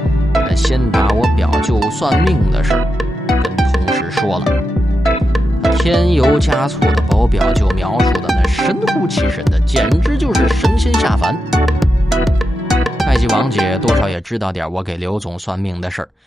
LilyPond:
<<
  \new Staff \with { instrumentName = "Synth pluck" } { \time 4/4 \key e \minor \tempo 4 = 102 r8 e''16 r8. g''16 r16 a''16 r16 a''16 r16 a''16 r16 fis''16 r16 | r8 e''16 r8. fis''16 r16 g''16 r16 g''16 r16 g''16 r16 d''16 r16 | r8 e''16 r8. e''16 r16 d''16 r16 e''16 r16 d''16 r16 fis''16 r16 | r8 e''16 r8. fis''16 r16 g''16 r16 g''16 r16 g''16 r16 d''16 r16 |
r8 e''16 r8. g''16 r16 a''16 r16 a''16 r16 a''16 r16 fis''16 r16 | r8 e''16 r8. fis''16 r16 g''16 r16 g''16 r16 g''16 r16 d''16 r16 | }
  \new Staff \with { instrumentName = "Tonewheel organ" } { \time 4/4 \key e \minor r8 <c' e' a' b'>8 r8 <c' e' a' b'>8 r8 <a d' fis' a'>8 r8 <a d' fis' c''>8 | r8 <b e' fis' b'>8 r8 <b e' fis' b'>8 r8 <c' d' g' c''>8 r8 <c' d' g' c''>8 | r8 <c' e' a' b'>8 r8 <c' e' a' b'>8 r8 <a d' fis' a'>8 r8 <a d' fis' a'>8 | r8 <b e' fis' b'>8 r8 <b e' fis' b'>8 r8 <c' d' g' c''>8 r8 <c' d' g' c''>8 |
r8 <c' e' a' b'>8 r8 <c' e' a' b'>8 r8 <a d' fis' a'>8 r8 <a d' fis' a'>8 | r8 <b e' fis' b'>8 r8 <b e' fis' b'>8 r8 <c' d' g' c''>8 r8 <c' d' g' c''>8 | }
  \new Staff \with { instrumentName = "Ambient pad" } { \clef bass \time 4/4 \key e \minor c2 fis2~ | fis2 c2~ | c2 <fis fis'>2~ | <fis fis'>2 c2~ |
c2 <fis fis'>2~ | <fis fis'>2 c2 | }
  \new Staff \with { instrumentName = "808-style bass" } { \clef bass \time 4/4 \key e \minor a,,8. a,,8. b,,8 d,8. b,,16 r8 d,8 | e,,8. fis,,8 r16 b,,16 r16 c,8 r4 c,16 r16 | a,,8. a,,8. b,,8 d,8. b,,16 r8 d,8 | e,,8. fis,,8 r16 b,,16 r16 c,8 r4 c,16 r16 |
a,,8. a,,8. b,,8 d,8. b,,16 r8 d,8 | e,,8. fis,,8 r16 b,,16 r16 c,8 r4 c,16 r16 | }
  \new DrumStaff \with { instrumentName = "Drums" } \drummode { \time 4/4 r4 ss8. ss16 r4 r8. ss16 | r4 ss8. ss16 r16 ss8. ss4 | r4 ss8. ss16 r4 ss8. ss16 | bd8. bd16 ss8. ss16 bd16 ss8. ss4 |
bd8 hh16 bd16 ss8 hh16 ss16 bd8 hh8 r8 hh16 ss16 | bd8 hh16 bd16 ss8 hh16 ss16 bd16 ss16 hh8 ss8 hh8 | }
>>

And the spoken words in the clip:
他先把我表舅算命的事儿跟同事说了。他添油加醋的把我表舅描述的那神乎其神的，简直就是神仙下凡。会计王姐多少也知道点我给刘总算命的事儿，